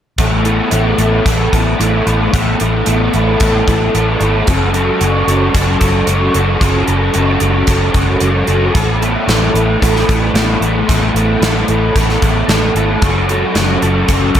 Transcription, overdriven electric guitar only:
0.18 0.70 A3 medium
0.18 0.45 B3 medium
0.18 0.45 E4 medium
0.18 0.44 A4 loud
0.44 0.71 B3 medium
0.44 0.72 E4 medium
0.44 0.72 A4 medium
0.71 1.25 A3 medium
0.71 1.00 B3 medium
0.71 0.99 E4 medium
0.71 0.98 A4 medium
0.98 1.25 B3 soft
0.98 1.27 E4 medium
0.98 1.27 A4 medium
1.25 1.78 A3 medium
1.25 1.53 B3 medium
1.25 1.53 E4 medium
1.25 1.52 A4 medium
1.53 1.78 B3 medium
1.53 1.79 E4 medium
1.53 1.80 A4 medium
1.79 2.32 A3 medium
1.79 2.07 B3 medium
1.79 2.06 E4 medium
1.79 2.06 A4 medium
2.06 2.32 B3 medium
2.06 2.33 E4 medium
2.06 2.33 A4 medium
2.32 2.85 A3 medium
2.32 2.61 B3 medium
2.32 2.61 E4 medium
2.32 2.59 A4 medium
2.60 2.86 B3 medium
2.60 2.87 E4 medium
2.60 2.87 A4 medium
2.85 3.40 A3 medium
2.85 3.14 B3 medium
2.85 3.15 E4 medium
2.85 3.14 A4 medium
3.14 3.40 B3 medium
3.14 3.41 E4 medium
3.14 3.42 A4 medium
3.40 3.94 A3 medium
3.40 3.67 B3 medium
3.40 3.68 E4 medium
3.40 3.67 A4 loud
3.67 3.94 B3 medium
3.67 3.95 E4 medium
3.67 3.96 A4 medium
3.94 4.47 A3 medium
3.94 4.23 B3 medium
3.94 4.22 E4 medium
3.94 4.21 A4 medium
4.22 4.48 B3 medium
4.22 4.49 E4 medium
4.22 4.49 A4 medium
4.48 5.00 F#3 medium
4.48 4.76 C#4 medium
4.48 4.74 F#4 medium
4.48 4.73 A4 medium
4.74 5.02 C#4 medium
4.74 5.02 F#4 medium
4.74 5.03 A4 medium
5.01 5.53 F#3 medium
5.01 5.29 C#4 medium
5.01 5.28 F#4 medium
5.01 5.27 A4 medium
5.27 5.53 C#4 medium
5.27 5.54 F#4 medium
5.27 5.55 A4 medium
5.53 6.05 F#3 medium
5.53 5.80 C#4 medium
5.53 5.79 F#4 medium
5.53 5.79 A4 medium
5.79 6.06 C#4 medium
5.79 6.07 F#4 medium
5.79 6.08 A4 medium
6.07 6.60 F#3 medium
6.07 6.35 C#4 medium
6.07 6.34 F#4 medium
6.07 6.33 A4 medium
6.33 6.60 C#4 medium
6.33 6.60 F#4 medium
6.33 6.62 A4 medium
6.61 7.12 F#3 medium
6.61 6.88 C#4 medium
6.61 6.87 F#4 medium
6.61 6.86 A4 medium
6.87 7.13 C#4 medium
6.87 7.13 F#4 medium
6.87 7.15 A4 medium
7.13 7.66 F#3 medium
7.13 7.41 C#4 medium
7.13 7.40 F#4 medium
7.13 7.41 A4 medium
7.41 7.67 C#4 medium
7.41 7.67 F#4 medium
7.41 7.69 A4 medium
7.67 8.20 F#3 medium
7.67 7.95 C#4 medium
7.67 7.94 F#4 medium
7.67 7.94 A4 medium
7.94 8.21 C#4 medium
7.94 8.22 F#4 medium
7.94 8.23 A4 medium
8.21 8.73 F#3 medium
8.21 8.47 C#4 medium
8.21 8.47 F#4 medium
8.21 8.47 A4 medium
8.47 8.74 C#4 medium
8.47 8.73 F#4 medium
8.47 8.75 A4 medium
8.74 9.27 A3 medium
8.74 9.02 B3 medium
8.74 9.01 E4 loud
8.74 9.00 A4 medium
9.00 9.28 B3 medium
9.00 9.28 E4 medium
9.00 9.29 A4 medium
9.27 9.80 A3 medium
9.27 9.57 B3 medium
9.27 9.56 E4 medium
9.27 9.55 A4 medium
9.55 9.80 B3 medium
9.55 9.82 E4 medium
9.55 9.82 A4 medium
9.81 10.33 A3 medium
9.81 10.08 B3 medium
9.81 10.08 E4 medium
9.81 10.08 A4 medium
10.08 10.33 B3 medium
10.08 10.35 E4 medium
10.08 10.35 A4 medium
10.34 10.87 A3 medium
10.34 10.62 B3 medium
10.34 10.62 E4 medium
10.34 10.60 A4 medium
10.61 10.87 B3 medium
10.61 10.89 E4 medium
10.61 10.89 A4 medium
10.87 11.42 A3 medium
10.87 11.16 B3 medium
10.87 11.15 E4 loud
10.87 11.14 A4 loud
11.14 11.42 B3 soft
11.14 11.43 E4 medium
11.14 11.44 A4 medium
11.43 11.96 A3 medium
11.43 11.70 B3 medium
11.43 11.70 E4 medium
11.43 11.69 A4 medium
11.69 11.96 B3 medium
11.69 11.97 E4 medium
11.69 11.98 A4 medium
11.96 12.49 A3 medium
11.96 12.23 B3 medium
11.96 12.23 E4 medium
11.96 12.22 A4 medium
12.23 12.48 B3 medium
12.23 12.49 E4 medium
12.23 12.50 A4 medium
12.49 13.01 A3 medium
12.49 12.76 B3 medium
12.49 12.76 E4 medium
12.49 12.75 A4 medium
12.76 13.01 B3 medium
12.76 13.03 E4 medium
12.76 13.03 A4 medium
13.02 13.55 F#3 medium
13.02 13.30 C#4 medium
13.02 13.29 F#4 loud
13.02 13.28 A4 medium
13.28 13.56 C#4 medium
13.28 13.57 F#4 medium
13.28 13.57 A4 medium
13.56 14.09 F#3 medium
13.56 13.84 C#4 medium
13.56 13.83 F#4 medium
13.56 13.82 A4 medium
13.82 14.09 C#4 medium
13.82 14.09 F#4 medium
13.82 14.11 A4 medium
14.09 14.39 F#3 medium
14.09 14.36 C#4 medium
14.09 14.35 F#4 medium
14.09 14.34 A4 loud
14.35 14.39 A4 medium

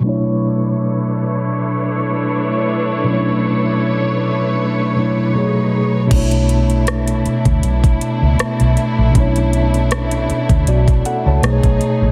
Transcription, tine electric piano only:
0.00 3.01 B2 medium
0.00 3.02 F#3 medium
0.00 3.03 A3 medium
0.05 3.04 D4 medium
0.05 3.05 E4 medium
0.05 3.06 C#5 medium
3.04 4.91 B2 medium
3.04 4.92 F#3 medium
3.04 4.93 A3 medium
3.09 3.15 C#4 soft
3.09 4.95 E4 medium
3.09 4.96 C#5 medium
3.16 4.98 D4 medium
4.96 5.33 B2 medium
4.96 5.34 F#3 soft
4.96 5.34 A3 soft
4.96 5.36 D4 soft
4.96 5.36 E4 soft
5.00 5.37 C#5 medium
5.34 6.06 B2 medium
5.34 6.11 F#3 medium
5.34 6.08 A3 medium
5.34 6.12 D#4 medium
5.34 6.12 G#4 medium
5.38 6.13 C#5 medium
6.07 9.09 B2 medium
6.07 9.10 A3 medium
6.12 9.11 D4 medium
6.12 9.12 E4 medium
6.16 9.13 C#5 medium
9.11 11.37 B2 medium
9.11 11.38 A3 medium
9.16 9.22 C#4 soft
9.16 11.40 E4 medium
9.20 11.42 D4 medium
9.20 10.66 C#5 medium
10.68 11.04 F#4 medium
10.68 11.04 D5 medium
11.06 11.25 A4 medium
11.06 11.25 F#5 medium
11.27 11.51 C#5 medium
11.27 11.62 A5 medium
11.42 12.12 B2 medium
11.42 12.12 A3 medium
11.42 12.12 D#4 medium
11.42 12.12 G#4 medium
11.46 11.52 C5 medium
11.53 12.12 C#5 medium

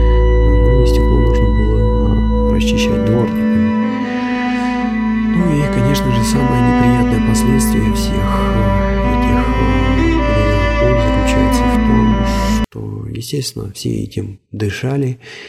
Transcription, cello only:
2.84 3.25 G3 medium
3.24 3.84 A3 medium
3.82 4.01 C4 medium
4.02 4.82 B3 medium
4.81 5.40 A3 medium
5.39 5.57 G3 medium
5.59 6.18 G3 medium
6.16 6.36 A3 medium
6.35 7.14 B3 loud
7.12 7.91 A3 medium
7.89 9.05 G3 medium
9.04 9.43 B3 medium
9.41 9.99 C4 loud
9.98 10.19 E4 loud
10.17 10.94 D4 loud
10.95 11.55 C4 loud
11.54 11.74 B3 loud
11.73 12.12 A3 medium
12.11 12.51 G3 medium
12.49 12.64 A3 medium

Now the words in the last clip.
Ну и стекло нужно было расчищать дворниками. Ну и, конечно же, самое неприятное последствие всех э, этих э, полевых бурь заключается в том, что, естественно, все этим дышали,